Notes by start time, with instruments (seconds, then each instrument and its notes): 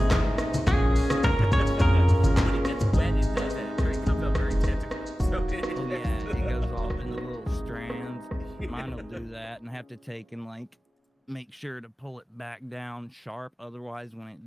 Already playing: sub bass G#1, accordion C3 G#3 D#4, tine electric piano G#3 C4 D#4, clean electric guitar G#4
0.00 tine electric piano G#4
0.11 kick, cross-stick, clap, low conga, shaker
0.38 cross-stick, shaker
0.54 high conga, shaker
0.67 sub bass A#1, accordion A#2 C#4, tine electric piano A#3 C#4 F4 G#4, clean electric guitar G#4, kick, low conga, shaker
0.96 open hi-hat, shaker
1.10 tine electric piano A#3 C#4 F4 G#4, cross-stick, high conga, shaker
1.23 clean electric guitar A#4, kick, low conga, shaker
1.39 mid tom, high conga
1.52 tine electric piano A#3 C#4 F4 G#4, clean electric guitar C#5, kick, high conga, shaker
1.67 shaker
1.80 sub bass F2, tine electric piano A#3 C#4 F4 G#4, clean electric guitar A#4, kick, shaker
2.08 mid tom, shaker
2.24 sub bass G#1, tine electric piano A#3 C#4 F4 G#4, high conga, shaker
2.37 kick, cross-stick, clap, low conga, shaker
2.52 tine electric piano A#3 C#4 F4 G#4
2.65 cross-stick, shaker
2.81 mid tom, high conga, shaker
2.93 sub bass G#1, accordion C3 G#3 D#4, tine electric piano G#3 C4 D#4 G#4, kick, shaker
3.22 shaker
3.37 tine electric piano G#3 C4 D#4 G#4, cross-stick, shaker
3.50 shaker
3.78 tine electric piano G#3 C4 D#4 G#4, kick, cross-stick, shaker
3.93 shaker
4.06 sub bass G#1, tine electric piano G#3 C4 D#4 G#4, kick, shaker
4.35 kick, cross-stick, shaker
4.50 sub bass F1, tine electric piano G#3 C4 D#4 G#4, shaker
4.64 kick, cross-stick, shaker
4.91 cross-stick, shaker
5.07 shaker
5.20 sub bass D#1, accordion D#3 A#3 F#4, tine electric piano F#3 A#3 D#4 F#4, kick, shaker
5.49 shaker
5.63 tine electric piano F#3 A#3 D#4 F#4, cross-stick, shaker
5.76 shaker
6.04 tine electric piano F#3 A#3 D#4 F#4, kick, shaker
6.20 shaker
6.32 sub bass A#1, tine electric piano F#3 A#3 D#4 F#4, kick, shaker
6.62 shaker
6.77 sub bass D#1, tine electric piano F#3 A#3 D#4 F#4, shaker
6.90 kick, cross-stick, shaker
7.05 tine electric piano F#3 A#3 D#4 F#4
7.18 cross-stick, shaker
7.33 shaker
7.46 accordion C3 G#3 D#4, tine electric piano G#3 C4 D#4 G#4, kick, shaker
7.75 shaker
7.90 tine electric piano G#3 C4 D#4 G#4, cross-stick, shaker
8.03 shaker
8.31 tine electric piano G#3 C4 D#4 G#4, kick, cross-stick, shaker
8.46 shaker
8.59 tine electric piano G#3 C4 D#4 G#4, kick, shaker
8.88 kick, cross-stick, shaker
9.03 tine electric piano G#3 C4 D#4 G#4, shaker
9.16 kick, cross-stick, shaker
9.44 cross-stick, shaker
9.60 shaker
9.72 accordion A#2 C#4, tine electric piano A#3 C#4 F4 G#4, shaker
10.02 shaker
10.16 tine electric piano A#3 C#4 F4 G#4, cross-stick
10.29 shaker
10.57 tine electric piano A#3 C#4 F4 G#4
10.85 tine electric piano A#3 C#4 F4 G#4
11.30 tine electric piano A#3 C#4 F4 G#4
11.43 cross-stick
11.58 tine electric piano A#3 C#4 F4 G#4
11.70 cross-stick